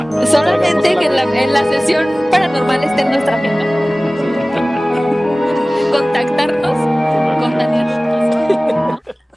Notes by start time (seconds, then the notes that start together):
Already playing: A#3 D#4 A#4
0.09 G#1 G#2 G#3 B3 D#5, triangle
0.29 G#4
0.48 C#4 B4
0.68 G#3
0.86 B3 D#4
1.07 B4
1.22 G#3 A#3 A#5
1.43 G#4
1.59 F#1 F#2 D#4 B4 G#5
1.80 G#3
1.98 C#4 D#4
2.16 B4
2.32 E1 E2 G#3 C#5 F#5
2.50 G#4
2.68 C#5
2.86 G#3
3.06 C#4 E5
3.23 C#5
3.41 G#3 D#4
3.61 G#4
3.78 G#3 E4 C#5 E5
3.98 G#3
4.16 A#3 C#4
4.36 C#5
4.50 E1 E2 B3 B4 G#5
4.55 E2
4.75 G#4
4.90 B4 F#5
5.06 G#3 G#5
5.22 C#4 D4 A#5
5.27 E4 G#4
5.42 B4
5.59 G#3 G#4
5.76 G#4
5.93 B3 D4 B4 G#5
6.13 G#3
6.29 G#3 D4
6.46 B4
6.63 D#2 D#3 A#3 D#4 G5
6.67 A#4
6.81 A#4
6.99 C#4 D#5
7.17 A#3
7.35 B3 D#4
7.52 D#5
7.69 A#3 G#5
7.88 A#4
8.02 A#3 D#4 D#5 G5
8.06 A#4
8.22 A#3
8.38 D#4
8.57 D#5
8.72 E2 B5
8.76 E1
8.92 G#4